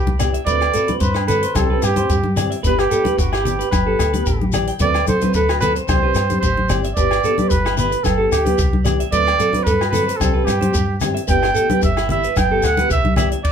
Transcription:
Already playing: C2 G4
0.07 high conga
0.19 E3 B3 D4 G4 D5, cross-stick, closed hi-hat, low conga, low agogo, shekere
0.34 E5, closed hi-hat
0.46 D2 A3 C4 F#4 B4 D5, kick, closed hi-hat, shekere
0.61 cross-stick, low agogo
0.73 A3 C4 F#4 A4, closed hi-hat, shekere
0.88 C4 F#4 B4, closed hi-hat, high conga
1.00 G2 B4 C5, kick, closed hi-hat, shekere
1.14 D4, cross-stick, low agogo
1.28 A3 C4 F#4 A4 B4, closed hi-hat, low conga, shekere
1.43 C5, closed hi-hat, shekere
1.55 C2 E3 C4 D4 G4 A4, kick, cross-stick, closed hi-hat, high conga, low agogo, shekere
1.69 C4 D4 G4 B4
1.82 G2 G4, cross-stick, closed hi-hat, low agogo, shekere
1.96 C4 D4 G4 C5, closed hi-hat, high conga
2.09 G2 G4, kick, closed hi-hat, shekere
2.24 high conga
2.36 E3 C4 D4 G4 D5, cross-stick, closed hi-hat, low conga, low agogo, shekere
2.51 E5, closed hi-hat
2.63 G1 E3 B3 D4 G4 B4, kick, closed hi-hat, shekere
2.78 G4, cross-stick, low agogo
2.91 E3 B3 D4 G4 A4, closed hi-hat, shekere
3.04 D4 G4 B4, muted nylon-string guitar stroke, closed hi-hat, high conga
3.18 G1 F#4 G4, kick, closed hi-hat, shekere
3.32 E4 G4, cross-stick, low agogo
3.44 E3 B3 D4 G4, closed hi-hat, low conga, shekere
3.59 B4, closed hi-hat, shekere
3.71 G1 B4, kick, cross-stick, closed hi-hat, high conga, low agogo, shekere
3.86 B3 D4 G4 A4
3.99 D2, cross-stick, closed hi-hat, low agogo, shekere
4.13 B3 D4 G4 B4, closed hi-hat, high conga
4.26 A1 G4, kick, closed hi-hat, shekere
4.42 high conga
4.52 E3 D4 G4 D5, cross-stick, closed hi-hat, low conga, low agogo, shekere
4.67 G5, closed hi-hat
4.79 D2 F#3 A3 C4 F#4 B4 D5, kick, closed hi-hat, low conga, shekere
4.94 cross-stick, low agogo
5.05 F#3 A3 C4 F#4 A4 C5, closed hi-hat, high conga, low conga, shekere
5.20 A3 C4 F#4 B4, closed hi-hat, high conga, shekere
5.34 D2 A4 B4, kick, closed hi-hat, shekere
5.49 F#4, cross-stick, low agogo
5.60 F#3 A3 C4 F#4 A4 B4, closed hi-hat, low conga, shekere
5.76 C5, closed hi-hat, shekere
5.88 C2 E3 C4 D4 G4 C5, kick, cross-stick, closed hi-hat, high conga, low agogo, shekere
6.02 C4 D4 G4 B4
6.14 G2, cross-stick, closed hi-hat, low agogo, shekere
6.29 C4 D4 G4 C5, closed hi-hat, high conga, shekere
6.41 A1 G4 C5, kick, closed hi-hat, shekere
6.57 high conga
6.69 G1 E3 C4 D4 G4 D5, cross-stick, closed hi-hat, low conga, low agogo, shekere
6.84 E5, closed hi-hat, shekere
6.95 G1 E3 B3 G4 B4 D5, muted nylon-string guitar stroke, kick, closed hi-hat, shekere
7.11 cross-stick, low agogo
7.24 E3 B3 D4 G4 A4, closed hi-hat, shekere
7.38 B3 D4 G4 B4, closed hi-hat, high conga
7.49 G1 G4 B4, kick, closed hi-hat, shekere
7.65 E4, cross-stick, low agogo
7.77 E3 B3 D4 E4 G4 B4, closed hi-hat, low conga, shekere
7.91 B4, closed hi-hat, shekere
8.03 G1 A4, kick, cross-stick, closed hi-hat, high conga, low agogo, shekere
8.18 B3 D4 G4 A4
8.32 D2 G4, cross-stick, closed hi-hat, low agogo, shekere
8.45 B3 D4 G4 B4, closed hi-hat, high conga
8.58 C2 G4, kick, closed hi-hat, shekere
8.73 high conga
8.84 E3 B3 D4 G4 D5, cross-stick, closed hi-hat, low conga, low agogo, shekere
9.00 E5, closed hi-hat
9.12 D2 F#3 A3 C4 F#4 B4 D5, kick, closed hi-hat, shekere
9.27 cross-stick, low agogo
9.38 F#3 A3 C4 F#4 A4, closed hi-hat, shekere
9.52 A3 C4 F#4 B4, closed hi-hat, high conga
9.63 G2 A4 B4, kick, closed hi-hat, shekere
9.81 F#4, cross-stick, low agogo
9.90 F#3 A3 C4 A4 B4, low conga, shekere
9.94 F#4, closed hi-hat
10.06 C5, closed hi-hat, shekere
10.16 E3 C4 D4 A4, high conga
10.21 C2 G4, kick, cross-stick, closed hi-hat, low agogo, shekere
10.34 C4 D4 G4 B4
10.45 G2 G4, cross-stick, closed hi-hat, low agogo, shekere
10.61 C4 D4 G4 C5, closed hi-hat, high conga
10.73 G2 G4, kick, closed hi-hat, shekere
11.00 E3 C4 D4 G4, cross-stick, closed hi-hat, low conga, low agogo, shekere
11.14 E5, closed hi-hat
11.28 G1 E3 B3 D4 G4 B4 G5, kick, closed hi-hat, shekere
11.43 cross-stick, low agogo
11.54 E3 B3 D4 G4 A4, closed hi-hat, shekere
11.70 B3 D4 G4 B4, closed hi-hat, high conga
11.82 G1 G4 E5, kick, closed hi-hat, shekere
11.97 E4, cross-stick, low agogo
12.09 E3 B3 D4 E4 G4 E5, closed hi-hat, low conga
12.23 B4, closed hi-hat, shekere
12.36 G1 G5, kick, cross-stick, closed hi-hat, high conga, low agogo, shekere
12.51 B3 D4 G4 A4
12.63 D2 F#5, cross-stick, closed hi-hat, low agogo, shekere
12.77 B3 D4 G4 B4, closed hi-hat, high conga
12.90 C2 G4 E5, kick, closed hi-hat, shekere
13.05 high conga
13.16 E3 B3 D4 G4 D5 E5, cross-stick, closed hi-hat, low conga, low agogo, shekere
13.32 E5, closed hi-hat
13.44 D5, kick, crash

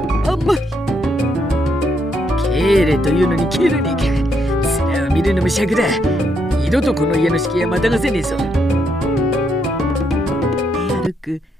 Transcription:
Already playing: G#3 C#4 D4 F#4
0.04 low bongo
0.09 G#1 C#6, high conga, claves, maracas
0.14 low bongo
0.24 A1, cowbell, low bongo, high conga, maracas
0.40 cowbell, high conga, maracas
0.46 low bongo
0.56 cowbell, high conga, claves, maracas
0.72 C#4 C#5 C#6, cowbell, high conga, maracas
0.87 G3 G4 G5, cowbell, high conga, maracas
1.03 E2 C#3 C#4 C#5, cowbell, high conga, maracas
1.19 B3, cowbell, high conga, low conga, claves, maracas
1.35 E3 D4 E4 E5, high conga, low conga, maracas
1.50 D2 C#3 C#4 E4 C#5, cowbell, high conga, maracas
1.66 F4, cowbell, high conga, maracas
1.82 D3 D4 F#4 D5, cowbell, high conga, claves, maracas
1.97 A3, high conga, maracas
2.13 F#3 C4 F#4 F#5, cowbell, high conga, claves, maracas
2.28 A1 D4 E4 D5 D6, cowbell, high conga, maracas
2.44 F#4, cowbell, high conga, maracas
2.60 G1 A3 E4 A4 A5, high conga, claves, maracas
2.75 A1 D3 D4 D5, cowbell, high conga, maracas
2.91 G3 C4 G4 G5, cowbell, high conga, maracas
3.07 C#4, cowbell, claves, maracas
3.22 B3 C#4 C#5 C#6, cowbell, high conga, maracas
3.38 G3 G4 G5, cowbell, high conga, maracas
3.53 E2 C#3 B3 C#4 C#5, cowbell, high conga, maracas
3.69 C#4, cowbell, high conga, low conga, claves, maracas
3.84 E3 E4 E5, high conga, maracas
4.00 A1 C#3 C#4 C#5, cowbell, high conga, maracas
4.16 cowbell, high conga, maracas
4.32 C#3 C#4 C#5, cowbell, high conga, claves, maracas
4.47 G4, high conga, maracas
4.63 E3 E4 E5, cowbell, high conga, claves, maracas
4.78 E2 C#4 E4 C#5 C#6, cowbell, high conga, maracas
4.94 C#4, cowbell, high conga, maracas
5.09 E2 G3 G4 G5, high conga, claves, maracas
5.25 D2 C#3 C#4 C#5, cowbell, maracas
5.41 A3 A4 A5, cowbell, low conga, maracas
5.56 cowbell, high conga, claves, maracas
5.72 D4 A4 D5 D6, cowbell, high conga, maracas
5.88 A3 A4 A5, cowbell, high conga, maracas
6.03 F#2 D3 D4 F#4 D5, cowbell, high conga, maracas
6.19 D4, cowbell, high conga, low conga, claves, maracas
6.35 F#3 F#4 F#5, high conga, maracas
6.51 D2 D3 D4 D5, cowbell, high conga, maracas
6.67 cowbell, high conga, maracas
6.82 D3 D4 D5, cowbell, high conga, claves, maracas
6.98 A4, high conga, maracas
7.14 F#3 F#4 F#5, cowbell, high conga, claves, maracas
7.29 A1 D4 F#4 D5 D6, cowbell, high conga, maracas
7.45 E4, cowbell, high conga, maracas
7.60 A3 A4 A5, high conga, claves, maracas
7.76 A1 D3 D4 D5, cowbell, high conga, maracas
7.92 G3 G4 G5, cowbell, high conga, maracas
8.07 cowbell, high conga, claves, maracas
8.23 C#4 C#5 C#6, cowbell, high conga, maracas
8.39 G3 G4 G5, cowbell, high conga, maracas
8.54 E2 C#3 C#4 C#5, cowbell, high conga, maracas
8.70 E4, cowbell, high conga, low conga, claves, maracas
8.86 E3 E4 E5, high conga, maracas
9.01 A1 C#3 C#4 A4 C#5, cowbell, high conga, maracas
9.17 F#4, cowbell, high conga, maracas
9.32 C#3 C#4 G4 C#5, cowbell, high conga, claves, maracas
9.49 F#4, high conga, maracas
9.64 E3 E4 E5, cowbell, high conga, claves, maracas
9.79 C#2 C#4 D4 C#5 C#6, cowbell, high bongo, high conga, maracas
9.90 high bongo
9.95 C#4, cowbell, high conga, maracas
10.00 low bongo
10.11 D2 G3 D4 G4 G5, low bongo, high conga, claves, maracas
10.26 E2 C#3 C#4 E4 C#5, cowbell, maracas
10.32 low bongo
10.42 B3 G#4 B4 B5, cowbell, low bongo, low conga, maracas
10.53 low bongo
10.58 cowbell, high conga, claves, maracas
10.73 D4 D5 D6, cowbell, high conga, maracas
10.89 B3 B4 B5, cowbell, high conga, maracas

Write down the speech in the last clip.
あんまり。敬礼というのに帰るねえか。面を見るのも尺だ。二度とこの家の敷居はまたがせねえぞ。手歩く